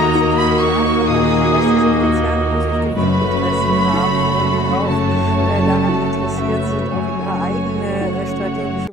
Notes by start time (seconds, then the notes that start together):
Already playing: D#2 D#3 A#3 D#4 F#4 A#4 B4 D#5 F#5 A#5 D#6
0.13 F#4 A#4 F#5
0.38 D#5 B5 D#6
0.60 A#4 C#6
0.84 F#4 D#5
1.07 A#2 A#3 D#4 G#4 D#5 D#6
1.31 A#3 A#4
1.55 F#4 B4
1.78 A#4
2.02 F#4 F#5
2.26 D#5 D#6
2.49 A#4
2.73 F#4 D#5
2.95 F#1 F#2 A3 C#4 F#4 B4 C#5 B5
3.20 A3 A4
3.45 F#4 B4
3.69 A4
3.91 F#4 A4 F#5
4.16 C#5 C#6
4.40 A4
4.64 F#4 C#5
4.87 C#3 A3 C#5 A5
5.13 A3 A4
5.38 F#4 B4
5.62 A4
5.87 F#4 A4 F#5
6.13 C#5 C#6
6.37 A4 B4 E5
6.65 F#4 C#5
6.90 F#1 F#2 A3 C#4 F#4 C#5 G#5
7.19 A3 A4
7.47 F#4 B4
7.74 A4
7.99 A3 F#4 C#5 F#5
8.28 C#5 C#6
8.55 A4
8.82 F#4 C#5